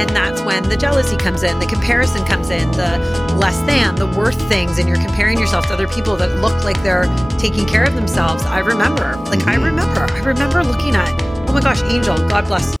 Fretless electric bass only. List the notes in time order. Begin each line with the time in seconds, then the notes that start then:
0.64 E1
1.75 E1
2.58 B1
2.86 E1
3.29 E2
3.69 E1
3.97 B1
4.25 E1
4.80 E2
5.08 E1
6.19 E1
7.02 B1
7.31 E1
7.73 E2
8.14 E1
9.53 E1
10.64 E1
11.47 B1
11.75 E1
12.17 E2
12.58 E1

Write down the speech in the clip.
And that's when the jealousy comes in, the comparison comes in, the less than, the worth things, and you're comparing yourself to other people that look like they're taking care of themselves. I remember, like, I remember, I remember looking at, oh my gosh, Angel, God bless,